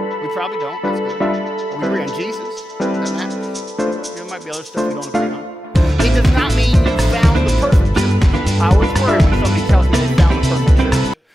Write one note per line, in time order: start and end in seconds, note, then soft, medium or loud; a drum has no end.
0.00 5.27 A4 medium
0.00 5.27 B5 medium
0.10 shaker medium
0.23 shaker soft
0.35 shaker soft
0.48 shaker soft
0.60 shaker medium
0.72 shaker soft
0.83 0.93 G3 medium
0.83 0.93 D4 medium
0.83 0.94 F4 medium
0.83 0.94 B4 medium
0.83 shaker soft
0.97 shaker soft
1.09 shaker medium
1.20 1.30 G3 medium
1.20 1.30 D4 medium
1.20 1.30 F4 medium
1.20 1.30 E5 medium
1.20 shaker soft
1.33 shaker soft
1.46 shaker soft
1.58 shaker medium
1.71 shaker soft
1.82 1.92 G3 medium
1.82 1.92 C4 medium
1.82 1.92 E4 medium
1.82 1.92 B4 medium
1.82 shaker soft
1.95 shaker soft
2.07 shaker medium
2.20 shaker soft
2.32 shaker soft
2.45 shaker soft
2.57 shaker medium
2.69 shaker soft
2.80 3.53 G3 medium
2.80 3.53 C4 medium
2.80 3.53 E4 medium
2.80 3.53 B4 medium
2.80 shaker soft
2.94 shaker soft
3.06 shaker medium
3.18 shaker soft
3.30 shaker soft
3.43 shaker soft
3.55 shaker medium
3.67 shaker soft
3.78 3.88 A3 medium
3.78 3.88 D4 medium
3.78 3.89 F4 medium
3.78 3.89 C5 medium
3.78 shaker soft
3.92 shaker soft
4.04 shaker medium
4.16 shaker soft
4.28 shaker soft
4.41 shaker soft
4.53 shaker medium
4.65 shaker soft
4.77 4.87 A3 medium
4.77 4.87 D4 medium
4.77 4.87 F4 medium
4.77 4.87 C5 medium
4.77 shaker soft
4.90 shaker soft
5.02 shaker medium
5.14 5.23 A3 medium
5.14 5.24 D4 medium
5.14 5.24 F4 medium
5.14 5.24 F5 loud
5.14 shaker soft
5.75 5.96 D2 loud
5.75 5.85 F3 medium
5.75 5.85 D4 medium
5.75 5.85 E4 medium
5.75 11.14 A4 medium
5.75 5.86 C5 medium
5.75 11.14 B5 medium
5.75 kick loud
5.75 closed hi-hat medium
5.75 crash loud
5.75 shaker soft
5.88 closed hi-hat soft
5.88 high bongo medium
5.88 shaker soft
5.99 6.20 A1 loud
5.99 6.18 D4 loud
5.99 6.19 E4 loud
5.99 6.19 F4 loud
5.99 6.19 C5 loud
5.99 cross-stick medium
5.99 open hi-hat loud
5.99 high conga medium
5.99 shaker medium
6.13 closed hi-hat soft
6.13 shaker soft
6.25 6.35 D2 medium
6.25 kick loud
6.25 snare loud
6.25 closed hi-hat medium
6.25 high bongo medium
6.25 shaker soft
6.37 6.62 D4 medium
6.37 6.62 E4 medium
6.37 6.62 F4 medium
6.37 6.63 A4 loud
6.37 closed hi-hat soft
6.37 shaker soft
6.49 6.69 A1 medium
6.49 open hi-hat loud
6.49 shaker medium
6.62 closed hi-hat soft
6.62 high conga medium
6.62 shaker soft
6.73 6.84 D2 medium
6.73 7.69 F3 medium
6.73 7.69 D4 medium
6.73 7.70 C5 medium
6.73 7.70 E5 medium
6.73 kick loud
6.73 closed hi-hat medium
6.73 high bongo soft
6.73 shaker soft
6.86 7.11 D4 loud
6.86 7.11 E4 loud
6.86 7.11 F4 loud
6.86 7.12 C5 loud
6.86 closed hi-hat soft
6.86 shaker soft
6.99 7.09 A1 medium
6.99 cross-stick medium
6.99 open hi-hat loud
6.99 shaker medium
7.11 open hi-hat medium
7.11 high bongo medium
7.11 shaker soft
7.23 7.43 D2 medium
7.23 kick loud
7.23 snare loud
7.23 closed hi-hat medium
7.23 shaker soft
7.35 7.66 D4 medium
7.35 7.66 E4 medium
7.35 7.67 F4 medium
7.35 7.67 C5 loud
7.35 closed hi-hat soft
7.35 high conga loud
7.35 shaker soft
7.48 7.58 A1 medium
7.48 open hi-hat loud
7.48 shaker medium
7.60 closed hi-hat soft
7.60 high bongo medium
7.60 low conga medium
7.60 shaker soft
7.72 7.92 G1 loud
7.72 7.82 G3 medium
7.72 7.82 D4 medium
7.72 7.82 F4 medium
7.72 7.82 B4 medium
7.72 kick loud
7.72 closed hi-hat medium
7.72 shaker soft
7.85 closed hi-hat soft
7.85 shaker soft
7.96 8.17 G2 loud
7.96 8.15 D4 loud
7.96 8.15 F4 loud
7.96 8.16 G4 loud
7.96 8.16 B4 loud
7.96 cross-stick medium
7.96 open hi-hat loud
7.96 high bongo medium
7.96 high conga loud
7.96 shaker medium
8.10 closed hi-hat soft
8.10 shaker soft
8.22 8.32 G1 medium
8.22 kick loud
8.22 snare loud
8.22 closed hi-hat medium
8.22 shaker soft
8.33 8.58 D4 medium
8.33 8.59 F4 medium
8.33 8.59 G4 medium
8.33 8.59 B4 loud
8.33 snare soft
8.33 closed hi-hat soft
8.33 shaker soft
8.46 8.66 G2 medium
8.46 open hi-hat loud
8.46 high bongo medium
8.46 shaker medium
8.59 closed hi-hat soft
8.59 high conga medium
8.59 shaker soft
8.71 8.81 G1 medium
8.71 8.80 G3 medium
8.71 8.80 D4 medium
8.71 8.81 F4 medium
8.71 8.81 B4 medium
8.71 kick loud
8.71 closed hi-hat medium
8.71 shaker soft
8.82 9.07 D4 loud
8.82 9.08 F4 loud
8.82 9.08 G4 loud
8.82 9.08 B4 loud
8.82 closed hi-hat soft
8.82 high bongo medium
8.82 shaker soft
8.96 9.06 G2 medium
8.96 cross-stick medium
8.96 open hi-hat loud
8.96 shaker medium
9.07 9.17 G3 medium
9.07 9.17 D4 medium
9.07 9.17 F4 medium
9.07 9.17 E5 loud
9.07 muted fingered electric bass stroke soft
9.07 shaker soft
9.20 9.40 G1 medium
9.20 kick loud
9.20 snare loud
9.20 closed hi-hat medium
9.20 shaker soft
9.32 9.63 D4 medium
9.32 9.63 F4 medium
9.32 9.63 G4 medium
9.32 9.64 B4 loud
9.32 closed hi-hat soft
9.32 high bongo soft
9.32 high conga medium
9.32 shaker soft
9.45 9.55 G2 medium
9.45 open hi-hat loud
9.45 shaker medium
9.57 open hi-hat medium
9.57 low conga medium
9.57 shaker soft
9.69 9.89 C2 loud
9.69 9.79 G3 medium
9.69 9.79 C4 medium
9.69 9.79 E4 medium
9.69 9.79 B4 loud
9.69 kick loud
9.69 closed hi-hat medium
9.69 high bongo medium
9.69 shaker soft
9.82 closed hi-hat soft
9.82 shaker soft
9.93 10.14 C3 loud
9.93 10.12 C4 loud
9.93 10.12 E4 loud
9.93 10.13 G4 loud
9.93 10.13 B4 loud
9.93 cross-stick medium
9.93 open hi-hat loud
9.93 high conga loud
9.93 shaker medium
10.06 closed hi-hat soft
10.06 shaker soft
10.18 10.29 C2 medium
10.18 kick loud
10.18 snare loud
10.18 closed hi-hat medium
10.18 high bongo soft
10.18 shaker soft
10.30 10.55 C4 medium
10.30 10.55 E4 medium
10.30 10.56 G4 medium
10.30 10.56 B4 loud
10.30 closed hi-hat soft
10.30 shaker soft
10.43 10.63 C3 medium
10.43 open hi-hat loud
10.43 shaker medium
10.56 closed hi-hat soft
10.56 high bongo medium
10.56 high conga medium
10.56 shaker soft
10.66 10.78 C2 medium
10.66 11.14 G3 medium
10.66 11.14 C4 medium
10.66 11.14 E4 medium
10.66 11.14 B4 medium
10.66 kick loud
10.66 closed hi-hat medium
10.66 shaker soft
10.79 11.04 C4 loud
10.79 11.05 E4 loud
10.79 11.05 G4 loud
10.79 11.05 B4 loud
10.79 closed hi-hat soft
10.79 shaker soft
10.92 11.02 C3 medium
10.92 cross-stick medium
10.92 open hi-hat loud
10.92 shaker medium
11.05 muted fingered electric bass stroke soft
11.05 open hi-hat medium
11.05 high bongo medium
11.05 shaker soft